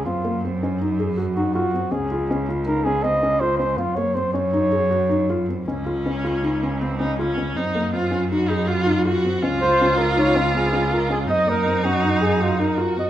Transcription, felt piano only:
\new Staff \with { instrumentName = "Felt piano" } { \time 5/4 \key ees \dorian \tempo 4 = 160 c'8 bes8 c'8 des'8 ees'8 aes'8 ges'8 ees'8 f'8 c'8 | des'8 f'8 des'8 f'8 ees'8 des'8 c'8 des'8 f'8 des'8 | c'8 bes8 c'8 des'8 ees'8 aes'8 ges'8 ees'8 f'8 c'8 | des'8 f'8 des'8 f'8 ees'8 des'8 c'8 des'8 f'8 des'8 |
c'8 bes8 c'8 des'8 ees'8 aes'8 ges'8 ees'8 f'8 c'8 | des'8 f'8 des'8 f'8 ees'8 des'8 c'8 des'8 f'8 des'8 | c'8 bes8 c'8 des'8 ees'8 aes'8 ges'8 ees'8 f'8 c'8 | }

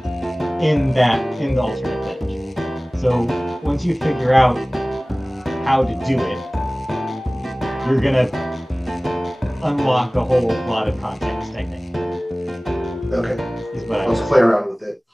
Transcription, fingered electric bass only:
\new Staff \with { instrumentName = "Fingered electric bass" } { \clef bass \time 4/4 \key f \major \tempo 4 = 166 f,2 c,4 a,4 | c,2 g,4 e,4 | f,2 c,4 d,4 | c,2 g,4 e,4 |
f,2 c,4 a,4 | c,2 g,4 e,4 | f,2 c,4 a,4 | f,2 c,4 a,4 |
f,2 f,4 f,4 | bes,,2 bes,,4 bes,,4 | }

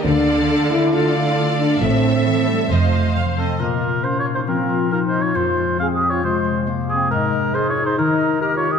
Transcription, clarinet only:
\new Staff \with { instrumentName = "Clarinet" } { \time 4/4 \key d \minor \tempo 4 = 137 r1 | r1 | \key bes \dorian bes4 des'4 c'4 ees'4 | f'4 c'4 aes4 bes4 |
aes4 aes'4 ees'4 g'4 | }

